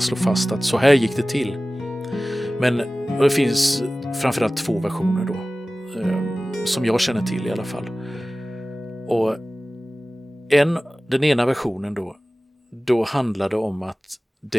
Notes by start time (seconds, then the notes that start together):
Already playing: B2 F#3 F#4 B4
0.20 F#3 F#4
0.52 D#4
0.86 G#4
1.15 B2
1.47 E4
1.79 A#4
2.12 G#3 E4
2.44 B3
2.77 G#4
3.08 C#3 G#3 C#4 E4 G#4
3.72 B4
4.04 C#3
4.35 D#3
4.67 E3
5.01 F#3
5.34 B4
5.67 B4
6.02 F#3 C#4 F#4 A#4
6.36 G#4
6.53 A#4
6.73 C#5
7.06 B2
7.16 F#3
7.26 D#4
7.36 F#4
7.46 B4
8.14 B4
8.20 D#5